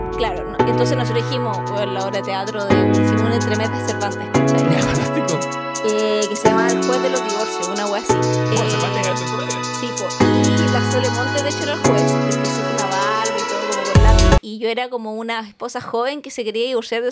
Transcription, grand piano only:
0.00 0.57 F#3 medium
0.00 0.57 C#4 medium
0.00 0.57 E4 medium
0.00 0.57 F#4 medium
0.00 0.57 A4 medium
0.59 2.68 B2 medium
0.59 2.68 B3 medium
0.59 2.68 D#4 medium
0.59 2.68 F#4 medium
0.59 2.68 A4 medium
2.70 4.32 G#2 medium
2.70 4.32 B3 medium
2.70 4.32 D#4 medium
2.70 4.32 F#4 medium
2.70 4.32 G#4 medium
4.34 6.43 C#3 medium
4.34 6.43 B3 medium
4.34 6.43 C#4 medium
4.34 6.43 E4 medium
4.34 6.43 G#4 medium
6.45 8.07 F#3 medium
6.45 8.07 C#4 medium
6.45 8.07 E4 medium
6.45 8.07 F#4 medium
6.45 8.07 A4 medium
8.09 10.18 B2 medium
8.09 10.18 B3 medium
8.09 10.18 D#4 medium
8.09 10.18 F#4 medium
8.09 10.18 A4 medium
10.20 11.82 G#2 medium
10.20 11.82 B3 medium
10.20 11.82 D#4 medium
10.20 11.82 F#4 medium
10.20 11.82 G#4 medium
11.84 13.93 C#3 medium
11.84 13.93 B3 medium
11.84 13.93 C#4 medium
11.84 13.93 E4 medium
11.84 13.93 G#4 medium
13.95 14.27 F#3 loud
13.95 14.27 E4 medium
13.95 14.27 F#4 medium
13.95 14.27 A4 medium
13.95 14.27 C#5 loud
14.32 14.38 F#3 medium
14.32 14.38 E4 medium
14.32 14.38 F#4 medium
14.32 14.38 A4 medium
14.32 14.38 C#5 medium

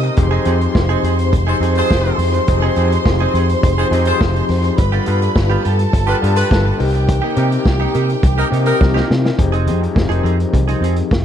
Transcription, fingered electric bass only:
0.18 0.37 F1 loud
0.46 0.66 F2 loud
0.75 0.95 F1 loud
1.03 1.34 F2 loud
1.33 1.52 F1 loud
1.60 1.80 F2 loud
1.91 2.10 F1 loud
2.18 2.38 F2 loud
2.48 2.68 F1 loud
2.77 2.96 F2 loud
3.06 3.25 F1 loud
3.34 3.54 F2 loud
3.63 3.83 F1 medium
3.91 4.11 F2 loud
4.21 4.40 F1 loud
4.49 4.69 F2 loud
4.78 4.98 G1 loud
5.08 5.27 G2 loud
5.36 5.55 G1 loud
5.66 5.85 G2 loud
5.93 6.13 G1 loud
6.23 6.42 G2 medium
6.51 6.70 G1 loud
6.80 7.19 C2 loud
7.37 7.56 C3 loud
7.65 7.85 C2 loud
7.95 8.14 C3 loud
8.23 8.42 C2 medium
8.52 8.71 C3 medium
8.81 9.00 C2 loud
9.10 9.30 C3 medium
9.39 9.68 F1 loud
9.66 9.86 F2 medium
9.96 10.06 F1 loud
10.09 10.19 F1 medium
10.24 10.44 F2 loud
10.54 10.73 C2 medium
10.81 11.01 F2 loud
11.11 11.25 F1 loud

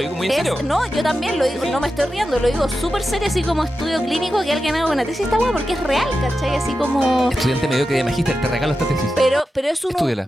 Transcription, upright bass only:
0.00 0.32 F2 medium
0.37 0.88 C2 medium
0.91 1.75 D#2 medium
1.81 2.15 A#1 loud
2.18 2.34 G1 medium
2.35 3.19 F1 medium
3.24 3.75 C2 medium
3.78 4.62 D#2 medium
4.68 5.18 A#1 medium
5.22 6.06 F1 medium
6.11 6.61 C2 loud
6.65 7.49 D#2 medium
7.54 8.04 A#1 medium
8.08 8.92 F1 loud
8.97 9.40 F2 loud

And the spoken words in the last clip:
digo muy en Es- serio. no, yo también lo digo, Sí, no me estoy riendo, lo digo súper serio, así como estudio clínico, que alguien haga una tesis esta weón, porque es real, ¿cachai? Así como. Como... Estudiante mediocre de magíster, te regalo esta tesis. Pero, pero, es un, Estúdiala.